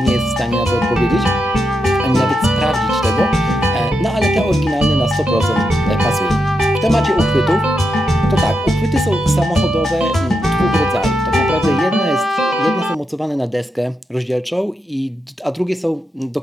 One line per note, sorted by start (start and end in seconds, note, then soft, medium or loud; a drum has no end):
0.06 0.92 C2 medium
0.06 0.33 A3 medium
0.06 0.36 D5 medium
0.06 shekere medium
0.36 low agogo medium
0.36 shekere medium
0.52 0.78 B3 medium
0.52 0.66 C5 medium
0.66 0.94 F4 medium
0.66 0.94 B4 medium
0.66 shekere medium
0.81 1.07 A3 medium
0.81 high conga medium
0.81 low agogo medium
0.81 shekere soft
0.96 1.10 A1 medium
0.96 2.11 G4 loud
0.96 1.24 A4 medium
0.96 low conga medium
1.10 1.39 C2 medium
1.10 1.37 B3 medium
1.10 high conga medium
1.25 1.54 B4 medium
1.25 high conga medium
1.25 low agogo medium
1.25 shekere medium
1.54 2.10 C2 medium
1.54 1.80 A3 medium
1.54 1.83 A4 medium
1.54 shekere medium
1.71 shekere soft
1.84 2.10 B3 medium
1.84 2.00 G4 medium
1.84 low agogo medium
1.84 shekere loud
2.00 2.28 B4 medium
2.14 2.29 G2 medium
2.14 2.40 E4 medium
2.14 2.46 A4 medium
2.14 high conga medium
2.14 low conga medium
2.14 shekere medium
2.30 low agogo medium
2.30 shekere soft
2.42 3.29 C2 medium
2.42 2.69 A3 medium
2.42 2.76 B4 loud
2.42 2.72 D5 medium
2.42 shekere medium
2.60 shekere soft
2.73 3.04 A4 medium
2.73 low agogo medium
2.73 shekere medium
2.89 3.15 B3 medium
2.89 3.03 C5 medium
2.89 shekere soft
3.03 3.92 G4 medium
3.03 3.31 B4 medium
3.03 shekere loud
3.18 3.45 A3 medium
3.18 high conga medium
3.18 low agogo medium
3.33 3.47 A1 medium
3.33 3.61 A4 medium
3.33 low conga medium
3.33 shekere medium
3.48 3.76 C2 medium
3.48 3.74 B3 medium
3.48 high conga medium
3.48 shekere soft
3.62 3.91 B4 medium
3.62 high conga medium
3.62 low agogo medium
3.62 shekere medium
3.79 low conga medium
3.92 4.47 C2 medium
3.92 4.20 A4 medium
4.09 shekere soft
4.21 4.47 B3 medium
4.21 4.37 G4 medium
4.21 low agogo medium
4.21 shekere medium
4.38 4.66 B4 medium
4.38 high conga medium
4.51 4.66 D2 medium
4.51 4.77 E4 medium
4.51 high conga medium
4.51 low conga medium
4.51 shekere medium
4.67 low agogo medium
4.67 shekere soft
4.81 5.66 G1 medium
4.81 5.07 A3 medium
4.81 5.09 D5 medium
4.81 shekere medium
5.11 low agogo medium
5.11 shekere medium
5.27 5.53 B3 medium
5.27 5.40 C5 medium
5.40 5.69 F4 medium
5.40 5.69 B4 medium
5.40 shekere medium
5.56 5.82 A3 medium
5.56 high conga medium
5.56 low agogo medium
5.56 shekere soft
5.70 5.84 E1 medium
5.70 6.85 G4 loud
5.70 5.98 A4 medium
5.70 low conga medium
5.70 shekere medium
5.86 6.13 G1 medium
5.86 6.12 B3 medium
5.86 high conga medium
6.00 6.28 B4 medium
6.00 high conga medium
6.00 low agogo medium
6.00 shekere medium
6.30 6.85 G1 medium
6.30 6.56 A3 medium
6.30 shekere medium
6.46 shekere soft
6.59 6.74 G4 medium
6.59 low agogo medium
6.59 shekere medium
6.75 7.03 B4 medium
6.88 7.03 D2 medium
6.88 7.15 E4 medium
6.88 7.22 A4 medium
6.88 high conga medium
6.88 low conga medium
6.88 shekere medium
7.05 low agogo medium
7.05 shekere soft
7.18 8.03 G1 medium
7.18 7.45 A3 medium
7.18 7.49 B4 loud
7.18 7.47 D5 medium
7.18 shekere medium
7.48 7.79 A4 medium
7.48 low agogo medium
7.64 7.90 B3 medium
7.64 7.77 C5 medium
7.78 8.67 G4 medium
7.78 8.06 B4 medium
7.78 shekere loud
7.93 8.20 A3 medium
7.93 low agogo medium
7.93 shekere soft
8.08 8.22 E1 medium
8.08 8.36 A4 medium
8.08 low conga medium
8.08 shekere medium
8.23 8.50 G1 medium
8.23 8.50 B3 medium
8.23 high conga medium
8.37 8.65 B4 medium
8.37 high conga medium
8.37 low agogo medium
8.37 shekere medium
8.66 9.22 G1 medium
8.66 8.92 A3 medium
8.66 8.95 A4 medium
8.66 shekere medium
8.84 shekere soft
8.96 9.22 B3 medium
8.96 muted clean electric guitar stroke medium
8.96 low agogo medium
8.96 shekere medium
9.12 9.40 B4 medium
9.26 9.40 D2 medium
9.26 muted clean electric guitar stroke medium
9.26 high conga medium
9.26 low conga medium
9.26 shekere medium
9.41 low agogo medium
9.41 shekere soft
9.56 10.41 C2 medium
9.56 9.81 A3 medium
9.56 9.84 D5 medium
9.56 shekere loud
9.85 low agogo medium
9.85 shekere medium
10.01 10.27 B3 medium
10.01 10.14 C5 medium
10.14 10.27 E4 medium
10.14 muted clean electric guitar stroke medium
10.14 shekere loud
10.30 10.56 A3 medium
10.30 high conga medium
10.30 low agogo medium
10.30 shekere soft
10.43 10.59 A1 medium
10.43 10.98 G4 loud
10.43 10.73 A4 medium
10.43 shekere medium
10.60 10.87 C2 medium
10.60 10.86 B3 medium
10.60 high conga medium
10.74 11.02 B4 medium
10.74 high conga medium
10.74 low agogo medium
10.74 shekere medium
10.97 11.05 B4 medium
11.04 11.59 C2 medium
11.04 11.30 A3 medium
11.04 11.32 A4 medium
11.04 11.63 A4 loud
11.04 shekere medium
11.19 shekere soft
11.33 11.60 B3 medium
11.33 11.48 G4 medium
11.33 low agogo medium
11.33 shekere medium
11.49 11.77 B4 medium
11.63 11.77 G2 medium
11.63 11.89 E4 medium
11.63 11.91 G4 medium
11.63 high conga medium
11.63 low conga medium
11.63 shekere medium
11.78 low agogo medium
11.78 shekere soft
11.92 12.18 A3 medium
11.92 12.95 G4 loud
11.92 12.20 D5 medium
12.38 12.63 B3 medium
12.38 12.51 C5 medium
12.52 12.80 B4 medium
12.67 12.93 A3 medium
12.82 12.95 A4 medium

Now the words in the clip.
nie jest w stanie na to odpowiedzieć ani nawet sprawdzić tego, e, no ale te oryginalne na 100% pasują. W temacie uchwytów to tak, uchwyty są samochodowe mm, dwóch rodzajów. Tak naprawdę jedna jest, jedne są mocowane na deskę rozdzielczą, i, a drugie są do